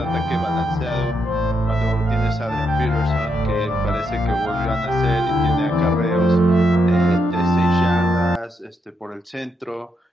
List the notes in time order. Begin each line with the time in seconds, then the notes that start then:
0.02 E2 E3 G5
0.23 F2 F3
0.44 E2 E3
0.64 D2 D3
0.85 C2 C3 D5
1.06 A#1 A#2
1.25 A1 A2 C5
1.67 E5
2.07 F5
2.47 D2 D3 A5
2.67 G5
2.88 F5
3.08 E5
3.25 A1 A2 D5
3.46 C5
3.67 G1 G2 D5
3.87 E5
4.05 A#1 A#2 F5
4.27 G5
4.46 C2 C3 F5
4.67 E5
4.86 C2 C3 G4 G5
5.07 F4
5.27 D2 D3 E4
5.49 D4
5.67 E2 E3 C4 D5
5.88 A#3
6.07 F2 F3 A3 C5
6.49 E5
6.71 A#3
6.91 C4 F5
7.11 D4
7.31 F2 F3 C4 A5
7.95 A#3
8.15 C4